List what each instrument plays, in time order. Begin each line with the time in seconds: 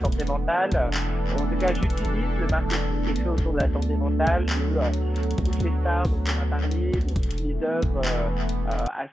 Already playing: analog synth pad A3 B3
0.05 808-style bass E1, analog synth pad E3 D4 A4, kick, closed hi-hat
0.12 closed hi-hat
0.20 closed hi-hat
0.27 closed hi-hat
0.72 808-style bass E1, kick, closed hi-hat
0.94 clap, closed hi-hat
1.38 closed hi-hat
1.60 closed hi-hat
1.68 closed hi-hat
1.75 closed hi-hat
1.83 808-style bass E1, kick, closed hi-hat
1.90 closed hi-hat
1.97 closed hi-hat
2.05 808-style bass E1, closed hi-hat
2.49 808-style bass E1, kick, closed hi-hat
2.71 clap, closed hi-hat
3.16 808-style bass B1, closed hi-hat
3.38 808-style bass E1, kick, closed hi-hat
3.60 808-style bass D2, analog synth pad F#3, kick, closed hi-hat
3.82 closed hi-hat
4.27 808-style bass D2, kick, closed hi-hat
4.49 clap, closed hi-hat
4.94 closed hi-hat
5.16 closed hi-hat
5.23 closed hi-hat
5.31 closed hi-hat
5.38 808-style bass D2, kick, closed hi-hat
5.45 closed hi-hat
5.53 closed hi-hat
5.60 808-style bass D2, closed hi-hat
6.05 808-style bass D2, kick, open hi-hat
6.27 clap, closed hi-hat
6.71 closed hi-hat
6.93 808-style bass D2, kick, closed hi-hat
7.01 closed hi-hat
7.09 closed hi-hat
7.16 808-style bass E1, analog synth pad E3 A3 B3, kick, closed hi-hat
7.23 closed hi-hat
7.31 closed hi-hat
7.38 closed hi-hat
7.82 808-style bass E1, kick, closed hi-hat
8.05 clap, closed hi-hat
8.49 closed hi-hat
8.71 closed hi-hat
8.79 closed hi-hat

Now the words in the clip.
santé mentale. En tout cas, j'utilise le marketing qui est fait autour de la santé mentale, de toutes les stars dont on a parlé, de toutes les œuvres à